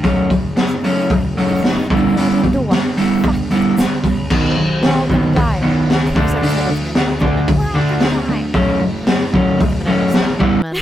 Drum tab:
CC |--------|--------|x-------|--------|
HH |oooooooo|oooooooo|--o-o-o-|o-o-o-o-|
SD |--o---o-|--o---o-|--o---o-|--o---o-|
BD |oo--o--o|-o--o--o|o--oo--o|---oo---|

CC |--------|
HH |o-o-o-o-|
SD |--o---o-|
BD |o--oo--o|